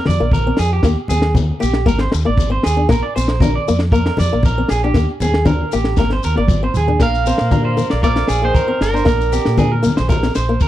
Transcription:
Already playing: C4
0.06 F2 D5, snare, muted conga, high conga, shekere
0.20 A#1 A#3
0.32 A#4, kick, high conga, shekere
0.47 C4
0.57 F2 G#4, snare, shekere
0.73 G4
0.83 D#2 A#3, kick, snare, shekere
1.08 D#2 C4 G#4, low conga, shekere
1.22 snare
1.34 kick, snare, high conga, shekere
1.60 A#1 A#3 G4, muted conga, shekere
1.74 snare
1.86 G#1 A#3 A#4, kick, muted conga, low conga, shekere
1.98 C4 C5, snare
2.12 D#2, muted clean electric guitar stroke, snare, muted conga, shekere
2.25 G#1 A#3 D5
2.37 kick, snare, high conga, shekere
2.50 C4 C5
2.63 D#2 G#4, snare, shekere
2.77 D4
2.89 A#1 A#3 A#4, kick, snare, muted conga, shekere
3.03 D5
3.16 A#1 C4 C5, shekere
3.28 snare
3.40 D4 A#4, kick, high conga, shekere
3.55 D5
3.66 F2 A#3, muted conga, shekere
3.79 snare
3.92 A#3 A#4, kick, shekere
4.06 A#4, muted steel-string acoustic guitar stroke, snare
4.17 F2 D5, snare, muted conga, high conga, shekere
4.33 A#1 A#3
4.43 A#4, kick, high conga, shekere
4.58 C4
4.68 A#1 G#4, snare, shekere
4.84 D4 G4
4.94 D#2 A#3, kick, snare, muted conga, shekere
5.20 D#2 C4 G#4, low conga, shekere
5.34 snare
5.45 D4 A#4, kick, snare, high conga, shekere
5.72 A1 A#3 G4, muted conga, shekere
5.84 snare
5.97 G#1 A#3 A#4, kick, snare, muted conga, low conga, shekere
6.10 C4 C5, snare
6.23 D#2 A#4, muted conga, shekere
6.35 G#1 A#3 D5, high tom
6.48 kick, mid tom, high conga, shekere
6.63 C4 C5
6.74 D#2 G#4, floor tom, shekere
6.87 D4, floor tom
6.99 A#1 A#3 A#4 F5, kick, snare, muted conga, shekere
7.14 shekere
7.25 C4 C5, snare, muted conga, shekere
7.38 A#2, snare, shekere
7.51 D4 A#4, kick, high conga, shekere
7.65 C5
7.77 A#3, high conga, shekere
7.90 A#1 D5, snare, shekere
8.03 F3 A#3 A#4 D5, kick, muted conga, shekere
8.16 C4, snare, shekere
8.28 A#1 G#4, snare, shekere
8.42 D#3 A#3 C5
8.54 A#4, kick, high conga, shekere
8.68 C4 A#4
8.81 G1 D3 A#4, snare, shekere
8.94 D4 C5, shekere
9.05 A#1 A#3 A#4, kick, snare, muted conga, shekere
9.21 shekere
9.32 C4 G4, muted conga, shekere
9.45 A#2, snare, shekere
9.58 D4 G#4, kick, high conga, low conga, shekere
9.72 A#4
9.83 A#3, muted conga, high conga, low conga, shekere
9.97 A#1 C5, snare, shekere
10.09 A#4, muted steel-string acoustic guitar stroke, kick, muted conga, high conga, shekere
10.23 C4, snare, shekere
10.35 A#1 C5, snare, shekere
10.49 A#3
10.60 A#4, kick, high conga, shekere

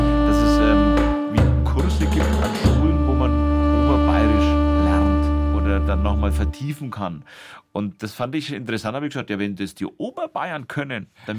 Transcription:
Already playing: A1 D4
0.58 riq, darbuka ka
0.97 riq, darbuka tek, frame drum
1.37 D2, riq, frame drum, darbuka dum
1.79 riq, darbuka tek
1.90 riq
2.00 riq, darbuka ka
2.11 riq
2.20 riq, darbuka tek, frame drum
2.33 riq
2.42 riq, darbuka ka
2.55 riq
2.63 D2 D4, riq, frame drum, darbuka dum

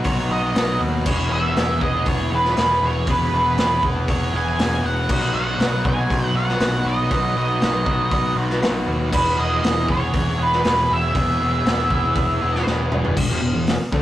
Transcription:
Already playing: F#3 B3 D#4 F#4
0.04 B1 C#5, kick, open hi-hat
0.29 B1 B3 D#4 F#4 D#5
0.54 B1 B2 F#3 B3 D#4 F#4, snare, open hi-hat
0.80 D#2
1.06 E1 E2 B2 E3 B3 E4 G#4 C#5, kick, crash
1.30 E1 E3 B3 E4 G#4 E5
1.55 E1 E3 B3 E4 G#4, snare, open hi-hat
1.81 E1 E3 B3 E4 G#4 D#5, kick
2.06 E1 C#5, kick, open hi-hat
2.30 E1 E3 B3 E4 G#4
2.35 B4
2.45 snare
2.56 E1 E2 B2 E3 B3 E4 G#4, snare, open hi-hat
2.81 E1
2.86 C#5
3.06 E1 E2 B2 E3 B3 E4 G#4 B4, kick, open hi-hat
3.32 E1 E3 B3 E4 G#4 B4
3.57 E1 E3 B3 E4 G#4, snare, open hi-hat
3.83 E1 E3 B3 E4 G#4, kick
4.08 E1 C#5, kick, open hi-hat
4.32 E1 E3 B3 E4 G#4 G#5
4.48 G#5
4.58 E1 E2 B2 E3 B3 E4 G#4, snare, open hi-hat
4.83 E1 F#5
5.09 B1 B2 F#3 B3 D#4 F#4, kick, crash
5.33 B1 B3 D#4 F#4 F#5
5.58 B1 F#3 B3, snare, open hi-hat
5.62 D#4 F#4
5.85 B1 B3 D#4 F#4 G#5, kick
6.10 B1, kick, open hi-hat
6.33 B1 B3 D#4 F#4 F#5
6.49 snare
6.59 B1 B2 F#3 B3 D#4 F#4, snare, open hi-hat
6.84 B1 D#5
7.11 B1 B2 F#3 B3 D#4 F#4, kick, open hi-hat
7.36 B1 B3 D#4 F#4 D#5
7.61 B1 F#3 B3 D#4 F#4, snare, open hi-hat
7.86 B1 B3 D#4 F#4, kick
8.11 B1, kick, open hi-hat
8.36 B1 B3 D#4 F#4
8.50 snare
8.61 B1 B2 F#3 B3 D#4 F#4, snare, open hi-hat
8.87 D#2
9.11 E1 E2 B2 E3 B3 E4 G#4 B4, kick, crash
9.37 E1 E3 B3 E4 G#4 D#5
9.62 E1 E3 B3 E4 G#4, snare, open hi-hat
9.88 E1 E3 B3 E4 G#4 C#5, kick
10.14 E1, kick, open hi-hat
10.38 E1 E3 B3 E4 G#4
10.43 B4
10.52 snare
10.63 E1 E2 B2 E3 B3 E4 G#4, snare, open hi-hat
10.90 E1 E5
11.14 E1 E2 B2 E3 B3 E4 G#4, kick, open hi-hat
11.40 E1 E3 B3 E4 G#4
11.65 E1 E3 B3 E4 G#4, snare, open hi-hat
11.90 E1 E3 B3 E4 G#4, kick
12.15 E1, kick, open hi-hat
12.41 E1 E3 B3 E4 G#4
12.55 snare
12.67 E1 E2 B2 E3 B3 E4 G#4, snare
12.91 E1, mid tom
13.05 floor tom
13.16 E1 E2 B2, kick, crash
13.29 E1 E2 B2
13.42 E1 E2 B2
13.54 E1 E2 B2
13.67 snare, open hi-hat
13.81 muted distorted electric guitar stroke, muted picked electric bass stroke
13.92 D2 D3 A3, kick

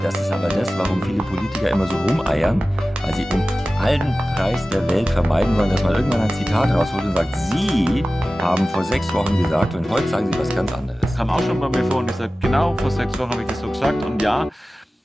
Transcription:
Already playing: G2 G3 B3 C5
0.15 D5, clap
0.33 B3 E5
0.49 G2 G4 D5, clap
0.68 D4 E5, clap
0.85 G2 A2 C5, clap
1.02 D2 B2 B4, clap
1.20 C2 C3 C5
1.55 D5, clap
1.74 G3 E5
1.90 C2 G4, clap
2.08 E4, clap
2.26 C2 B2, clap
2.44 G#1 A2
2.61 G1 G2, clap
2.80 D5
2.96 F#5, clap
3.15 B3
3.31 G1 A4 G5, clap
3.49 B3, clap
3.58 D4
3.66 G1 D3 A5, clap
3.84 F#1
3.94 A5
4.01 E1 E2 G5
4.37 F#5, clap
4.55 G3 E5
4.71 E1 E4 D5, clap
4.89 B3, clap
5.06 E1 E3, clap
5.24 F#1, clap
5.41 G1 G2 D3 B3 D4 G4 E5
5.60 F#5
5.76 D5, clap
5.94 B3 E5
6.11 G1 G4 F#5, clap
6.30 D4, clap
6.47 G1 D3, clap
6.64 B1 G5
6.82 C2 C3
7.00 E5
7.16 F#5, clap
7.28 F#5
7.34 G3 G5, clap
7.52 C2 E4, clap
7.62 G4
7.69 E4, clap
7.87 C2 E3, clap
8.05 B1 G5
8.22 E2 E3 G3 B3 E5
8.26 G4
8.40 F#5
8.57 G5, clap
8.75 G3 A5
8.92 E2 E4 B5, clap
9.09 B3, clap
9.26 F#2 E3 B5, clap
9.45 E2, clap
9.62 E2, muted nylon-string guitar stroke, cajon bass
9.80 E3 B3 E4, cajon slap
9.85 E3 B3 F#4
9.89 E3 E4 F#4
9.93 B3 E4 F#4
9.97 E2 B2 E3 B3 E4 F#4, cajon slap, clap
10.15 B3 E4 F#4
10.32 B1 B2 E3 B3 E4 F#4, clap
10.49 B3 E4 F#4, clap
10.67 muted nylon-string guitar stroke, cajon slap, clap
11.03 B1, muted nylon-string guitar stroke, cajon bass, clap
11.29 F#3 B3 D#4 F#4
11.33 F#3 B3 D#4 F#4
11.38 B1 B2 F#3 B3 D#4 F#4, cajon slap, clap
11.54 B3 D#4 F#4, cajon slap
11.72 F#2 B2 F#3 B3 D#4 F#4, clap
11.90 B3 D#4 F#4, clap
12.08 muted nylon-string guitar stroke, cajon slap, clap
12.43 G1 B2 D3 G3 B3 G4, cajon bass, clap
12.61 G3 B3 G4
12.78 G1 D3 G3 B3 G4, cajon slap, clap
12.96 G3 B3 G4, cajon slap
13.14 D2, muted nylon-string guitar stroke, clap
13.31 G3 B3 G4, clap
13.49 cajon slap, clap
13.67 G3 B3 G4
13.84 D2 D3 A3 D4 F#4, cajon slap
14.01 A3 D4 F#4, cajon slap
14.18 D2 D3 A3 D4 F#4, cajon slap, clap
14.36 A3 D4 F#4

